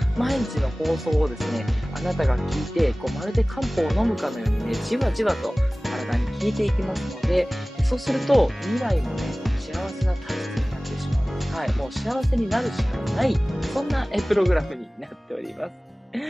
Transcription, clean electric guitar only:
3.91 4.42 C#5 loud
4.46 4.98 G#4 loud
5.02 5.27 A#4 medium
5.30 5.57 B4 loud
5.57 5.65 C#5 loud
5.86 6.13 A#4 medium
6.13 6.40 B4 medium
6.41 6.48 C#5 loud
6.69 7.16 B4 loud
7.17 7.23 D#5 medium
7.24 8.31 C#5 medium
12.79 12.86 C#5 loud
12.87 12.93 B4 medium
12.94 13.36 C#5 loud
13.35 13.86 G#4 medium
13.90 14.18 A#4 medium
14.18 14.26 B4 loud
14.46 14.73 C#5 loud

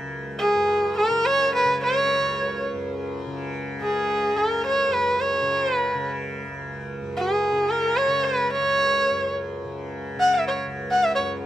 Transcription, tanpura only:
0.00 2.19 C#2 medium
0.00 0.55 F#2 medium
0.00 1.10 C#3 medium
0.55 2.73 F#2 medium
1.10 1.65 C#3 medium
1.65 3.27 C#3 medium
2.19 4.35 C#2 medium
2.74 4.88 F#2 medium
3.27 3.82 C#3 medium
3.82 5.42 C#3 medium
4.35 6.48 C#2 medium
4.89 7.01 F#2 medium
5.42 5.95 C#3 medium
5.95 7.52 C#3 medium
6.48 8.59 C#2 medium
7.02 9.11 F#2 medium
7.52 8.08 C#3 medium
8.08 9.65 C#3 medium
8.59 10.66 C#2 medium
9.11 11.18 F#2 medium
9.65 10.16 C#3 medium
10.16 11.46 C#3 medium
10.66 11.46 C#2 medium
11.18 11.46 F#2 medium

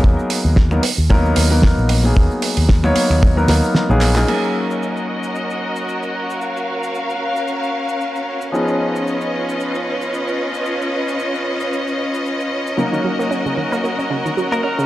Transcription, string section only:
4.28 14.85 C#4 medium
4.28 8.49 F#4 medium
4.28 8.49 A#4 medium
4.28 6.39 D#5 medium
6.40 8.51 F5 medium
8.53 12.74 F4 medium
8.53 12.74 B4 medium
8.53 14.85 D#5 medium
12.78 14.85 F#4 medium
12.78 14.85 A#4 medium

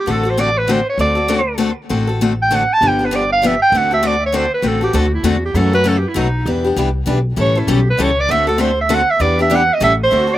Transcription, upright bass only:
0.07 0.80 A1 medium
0.98 1.71 D2 medium
1.90 2.63 A1 medium
2.81 3.54 G1 medium
3.72 4.46 D2 medium
4.63 4.88 A1 medium
4.93 5.20 D2 medium
5.23 5.50 E2 medium
5.54 6.04 F#2 loud
6.15 6.40 B1 medium
6.46 6.70 E2 medium
6.76 7.03 C2 medium
7.07 7.33 B1 medium
7.37 7.62 A1 medium
7.67 7.94 B1 medium
7.98 8.24 C#2 medium
8.29 9.02 D2 medium
9.20 9.69 E2 loud
9.81 10.05 A1 loud
10.12 10.37 D2 medium

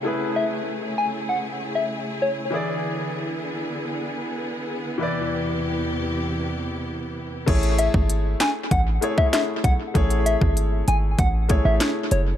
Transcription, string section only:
0.00 2.49 C#3 medium
0.00 2.49 A3 medium
0.00 7.44 E4 medium
0.00 4.96 G#4 medium
2.53 4.98 D3 medium
2.53 7.44 B3 medium
5.00 7.45 E2 medium
5.00 7.45 C3 medium
5.00 7.45 G4 medium

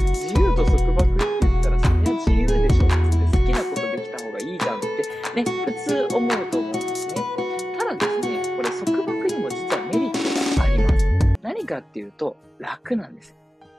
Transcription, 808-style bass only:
0.00 0.13 F#1 loud
0.36 0.66 E1 loud
0.68 0.98 E1 loud
0.99 1.20 E1 loud
1.42 1.83 E1 loud
1.85 2.05 E2 loud
2.27 2.68 D1 loud
2.70 3.31 E2 loud
3.33 3.54 E1 loud
10.57 10.88 F#1 loud
10.89 11.12 F#1 loud
11.10 11.20 F#2 loud
11.21 11.35 F#2 loud

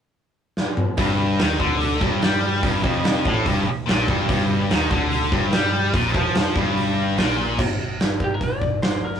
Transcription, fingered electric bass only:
0.98 1.37 G1 loud
1.40 1.59 D#2 loud
1.60 1.99 D2 medium
2.02 2.21 G1 medium
2.21 2.60 G2 loud
2.63 2.83 G1 loud
2.83 3.22 F1 medium
3.26 3.45 A1 medium
3.46 3.65 G1 medium
3.68 muted fingered electric bass stroke soft
3.89 4.07 A#1 loud
4.09 4.28 G1 medium
4.30 4.68 G1 medium
4.71 4.90 D#2 loud
4.91 5.29 D2 medium
5.31 5.51 G1 medium
5.53 5.91 G2 loud
5.94 6.13 A#1 loud
6.14 6.53 F2 medium
6.56 7.14 G1 medium
7.18 7.59 A#1 medium
7.59 7.76 G1 medium
7.80 7.97 G1 medium
7.99 8.17 G1 medium
8.21 8.38 G1 medium
8.41 8.59 G1 medium
8.61 8.79 G1 medium
8.81 8.99 G1 medium
9.03 9.19 G1 medium

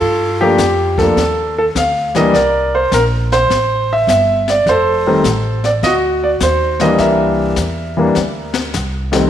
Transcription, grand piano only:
0.00 0.96 F4 medium
0.00 0.42 A4 medium
0.41 0.58 F3 medium
0.41 0.59 A3 medium
0.41 0.59 A#3 medium
0.41 0.59 D4 medium
0.41 1.01 G4 medium
0.98 1.17 F3 medium
0.98 1.17 A3 soft
0.98 1.17 A#3 soft
0.98 1.17 D4 medium
0.98 1.53 A4 medium
1.58 1.63 A4 medium
1.78 2.13 F5 medium
2.15 2.33 E3 medium
2.15 2.33 G3 medium
2.15 2.34 A#3 medium
2.15 2.34 D4 medium
2.15 2.34 D#5 medium
2.34 2.92 A#4 medium
2.34 2.74 D5 medium
2.75 2.94 C5 medium
2.94 3.02 A#4 medium
3.33 3.92 C5 loud
3.93 4.08 E5 medium
4.10 4.46 E5 medium
4.50 4.69 D5 medium
4.69 5.82 A4 medium
4.69 5.61 C5 medium
5.07 5.24 D#3 medium
5.07 5.24 G3 medium
5.07 5.24 A3 medium
5.07 5.25 C4 medium
5.65 5.70 D5 medium
5.84 6.97 F#4 medium
5.84 5.92 D#5 medium
6.24 6.29 D5 medium
6.43 6.83 C5 medium
6.81 7.55 E3 medium
6.81 7.55 G3 medium
6.81 7.55 A#3 medium
6.81 7.55 D4 medium
6.81 6.93 D#5 medium
6.95 7.00 D#5 medium
6.99 8.71 A#4 medium
6.99 8.70 E5 medium
7.97 8.14 E3 medium
7.97 8.15 G3 medium
7.97 8.15 A#3 medium
7.97 8.16 D4 medium
9.12 9.29 F2 medium
9.12 9.29 D#3 medium
9.12 9.29 G3 medium
9.12 9.29 A3 medium
9.12 9.29 C4 medium

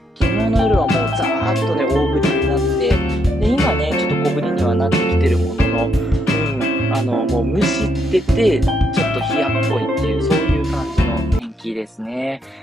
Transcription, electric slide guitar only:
3.27 3.44 D5 medium
3.45 3.59 C5 medium
3.61 3.77 A4 medium
3.79 3.93 D5 medium
3.94 4.11 C5 medium
4.12 4.26 A4 medium
4.27 4.44 D5 medium
4.46 4.60 C5 medium
4.60 4.92 A4 medium
4.94 6.24 A4 medium
11.33 11.39 A4 medium

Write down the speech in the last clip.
昨日の夜はもうザーッとね、大降りになって、で、今ね、ちょっと小降りにはなってきてるものの、うん、あの、もう蒸してて、ちょっと冷やっこいっていう、そういう感じの天気ですね。